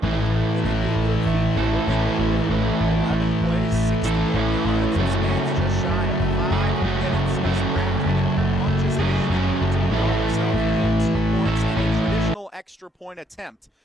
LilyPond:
<<
  \new Staff \with { instrumentName = "Clean electric guitar" } { \time 4/4 \key a \major \tempo 4 = 97 e8 a8 a8 e8 a8 a'8 cis'8 e8 | e8 a8 a8 e8 a8 a'8 cis'8 e8 | a8 cis'8 a8 a8 a8 gis'8 cis'8 a8 | a8 cis'8 a8 a8 a8 gis'8 cis'8 a8 |
e8 a8 a8 e8 a8 a'8 cis'8 e8 | }
  \new Staff \with { instrumentName = "Overdriven electric guitar" } { \time 4/4 \key a \major <a, e a cis' e'>2~ <a, e a cis' e'>8 <a, e a cis' e'>8 <a, e a cis' e'>4 | <a, e a cis' e'>2~ <a, e a cis' e'>8 <a, e a cis' e'>8 <a, e a cis' e'>4 | <fis a cis' fis'>2~ <fis a cis' fis'>8 <fis a cis' fis'>8 <fis a cis' fis'>4 | <fis a cis' fis'>2~ <fis a cis' fis'>8 <fis a cis' fis'>8 <fis a cis' fis'>4 |
<a, e a cis' e'>2~ <a, e a cis' e'>8 <a, e a cis' e'>8 <a, e a cis' e'>4 | }
  \new Staff \with { instrumentName = "Distorted electric guitar" } { \clef bass \time 4/4 \key a \major <a, e a>4 <a, e a>4. <e a>8 <a, e a>8 <e a>8 | <a, e a>4 <a, e a>4. <e a>8 <a, e a>8 <e a>8 | <fis, cis fis>4 <fis, cis fis>4. <cis fis>8 <fis, cis fis>8 <cis fis>8 | <fis, cis fis>4 <fis, cis fis>4. <cis fis>8 <fis, cis fis>8 <cis fis>8 |
<a, e a>4 <a, e a>4. <e a>8 <a, e a>8 <e a>8 | }
  \new Staff \with { instrumentName = "Picked electric bass" } { \clef bass \time 4/4 \key a \major a,,4 a,,8 a,,8 a,,8 a,,8 a,,8 a,,8 | a,,8 a,,8 a,,8 a,,8 a,,8 a,,8 a,,8 a,,8 | fis,,4 fis,,8 fis,,8 fis,,8 fis,,8 fis,,8 fis,,8 | fis,,8 fis,,8 fis,,8 fis,,8 fis,,8 fis,,8 fis,,8 fis,,8 |
a,,4 a,,8 a,,8 a,,8 a,,8 a,,8 a,,8 | }
>>